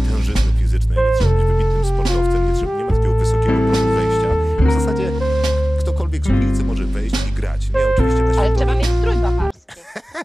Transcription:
0.00 0.31 A#1 medium
0.00 2.89 G3 soft
0.00 2.90 C4 soft
0.00 2.92 D4 medium
0.35 1.16 A1 medium
0.35 snare soft
0.35 hi-hat pedal medium
0.97 1.26 C5 loud
1.20 2.58 F1 medium
1.20 brush sweep soft
1.20 snare soft
1.25 1.85 A4 medium
1.84 2.07 G4 medium
2.05 2.67 F4 medium
2.05 snare soft
2.05 hi-hat pedal soft
2.62 muted upright bass stroke soft
2.66 2.90 G4 medium
2.89 4.27 A1 medium
2.89 4.64 A4 medium
2.89 brush sweep soft
3.48 4.59 G3 soft
3.48 4.59 C4 medium
3.48 4.60 E4 soft
3.73 snare soft
3.73 hi-hat pedal soft
4.31 4.56 D#2 medium
4.58 6.24 D2 medium
4.58 6.27 D3 soft
4.58 6.28 C4 soft
4.58 brush sweep soft
4.63 6.31 F#4 soft
4.63 5.18 A#4 medium
4.68 6.33 A#4 soft
5.20 5.99 C5 medium
5.44 snare soft
5.44 hi-hat pedal soft
6.25 7.94 G1 medium
6.25 9.51 G3 soft
6.25 brush sweep soft
6.30 7.97 C4 soft
6.30 7.99 F4 soft
7.13 snare soft
7.13 hi-hat pedal soft
7.75 8.01 C5 loud
7.97 9.36 A#1 medium
7.97 9.51 C4 soft
7.97 9.51 F4 soft
7.97 8.57 A4 medium
7.97 brush sweep soft
8.56 8.83 G4 medium
8.81 8.86 D#4 medium
8.81 9.40 F4 medium
8.81 snare soft
8.81 hi-hat pedal soft
9.40 9.51 D2 medium
9.40 9.51 G4 medium

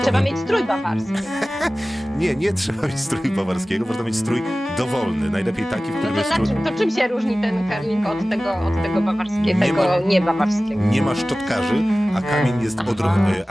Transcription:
0.00 0.11 B3 medium
0.10 0.29 G2 medium
0.30 0.49 E3 medium
0.48 0.67 B3 medium
0.68 0.87 C#4 medium
0.86 1.06 A2 medium
1.08 1.26 G3 medium
1.27 1.46 C#4 medium
1.48 1.66 D4 medium
1.66 2.45 D2 medium
2.46 2.66 F#2 soft
2.65 2.85 A2 soft
2.86 3.06 C#3 soft
3.07 3.26 E3 soft
3.26 3.46 G3 medium
3.49 3.67 F#3 soft
3.68 3.87 A3 medium
3.87 4.05 B3 medium
4.06 4.25 A2 medium
4.27 4.45 E3 medium
4.45 4.63 C#4 medium
4.65 4.83 D4 medium
4.83 5.01 B3 medium
5.02 5.20 A3 medium
5.20 5.39 G#3 medium
5.38 5.57 F#3 medium
5.56 5.75 B3 medium
5.76 5.96 E3 medium
5.94 6.15 C#4 medium
6.14 6.35 D4 medium
6.35 6.55 C#2 medium
6.55 6.75 E3 medium
6.77 6.95 A3 medium
6.95 7.13 B3 medium
7.12 7.30 A3 medium
7.30 7.48 G#3 medium
7.48 7.67 F#3 medium
7.69 7.86 D3 medium
7.86 8.03 G#3 medium
8.05 8.22 E3 medium
8.21 8.40 A3 medium
8.39 8.57 B3 medium
8.57 8.75 E2 medium
8.76 8.94 E3 medium
8.93 9.12 G#3 medium
9.12 9.30 A3 medium
9.28 9.47 G#3 medium
9.47 9.66 F#3 medium
9.64 9.84 E3 medium
9.84 10.03 D3 medium
10.02 10.21 F#3 medium
10.21 10.41 E3 medium
10.39 10.59 G#3 medium
10.58 10.79 A3 medium
10.77 10.97 G#2 medium
10.99 11.18 E3 medium
11.17 11.36 B3 medium
11.35 11.53 C#4 medium
11.52 11.70 B3 medium
11.70 11.89 A3 medium
11.89 12.07 G#3 medium
12.08 12.26 F#3 medium
12.24 12.43 D3 medium
12.44 12.62 B2 medium
12.62 12.80 A2 medium
12.80 12.98 G#2 medium
12.99 13.16 G2 medium
13.16 13.34 G3 medium

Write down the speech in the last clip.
Ale trzeba mieć strój bawarski. nie, nie trzeba mieć strój bawarskiego, można mieć strój dowolny. Najlepiej taki, w którym no to jest... Czym, to czym się różni ten curling od tego, od tego bawarskiego, nie tego ma, niebawarskiego? Nie ma szczotkarzy, a kamień jest odro... E,